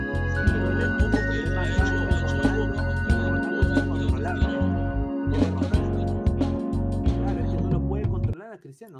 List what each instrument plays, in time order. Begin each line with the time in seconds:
Already playing: clean electric guitar C#3 G#3 B3 F4, tine electric piano G#3 B3 D#4 F4, analog synth pad G#4 C#5 G#5 B5, glockenspiel G#6
0.13 fingered electric bass F1, closed hi-hat
0.35 glockenspiel F#6, closed hi-hat
0.43 fingered electric bass F#1, clean electric guitar F#3, tine electric piano G#3 A#3 C#4, analog synth pad A#5, kick
0.47 clean electric guitar A#3 C#4, tine electric piano E4, closed hi-hat
0.52 clean electric guitar F4, tine electric piano F4
0.66 closed hi-hat
0.81 glockenspiel F#6, closed hi-hat
0.99 fingered electric bass G#1, kick, closed hi-hat
1.12 glockenspiel A#6, snare, closed hi-hat
1.45 fingered electric bass F#1, closed hi-hat
1.64 closed hi-hat
1.76 fingered electric bass F#1, clean electric guitar F#3 A#3, kick, closed hi-hat
1.81 clean electric guitar C#4 F4, glockenspiel F#6
1.98 closed hi-hat
2.11 fingered electric bass F1, kick, closed hi-hat
2.31 closed hi-hat
2.43 fingered electric bass G#1, snare, closed hi-hat
2.75 fingered electric bass F1, glockenspiel F#6, closed hi-hat
2.96 closed hi-hat
3.07 fingered electric bass F#1, clean electric guitar F#3 A#3, tine electric piano G#3 A#3 C#4, kick, closed hi-hat
3.11 clean electric guitar C#4 F4, tine electric piano F4, glockenspiel F#6
3.43 closed hi-hat
3.62 fingered electric bass F#1, kick, closed hi-hat
3.75 snare, closed hi-hat
3.96 closed hi-hat
4.08 kick, closed hi-hat
4.28 closed hi-hat
4.41 clean electric guitar F#3 A#3 C#4 F4, kick
4.61 fingered electric bass F#2
4.74 fingered electric bass F#1, clean electric guitar A#3 C#4 F4
4.94 fingered electric bass G#1
5.06 muted fingered electric bass stroke
5.27 fingered electric bass F#1
5.40 fingered electric bass F#2, snare
5.61 snare
5.71 fingered electric bass F#1, clean electric guitar F#3 A#3 C#4, tine electric piano G#3 A#3 C#4, kick, closed hi-hat
5.75 clean electric guitar F4, tine electric piano F4
5.93 closed hi-hat
6.07 closed hi-hat
6.26 fingered electric bass F1, kick, closed hi-hat
6.37 clean electric guitar F#3 A#3 C#4, snare
6.41 clean electric guitar F4
6.59 closed hi-hat
6.73 fingered electric bass F#1, closed hi-hat
6.92 closed hi-hat
7.04 fingered electric bass A#1, clean electric guitar F#3 A#3 C#4, kick, snare
7.10 clean electric guitar F4
7.26 snare
7.39 fingered electric bass F#1
7.58 high tom
7.71 fingered electric bass C#2, mid tom
8.04 fingered electric bass F#1, floor tom
8.24 floor tom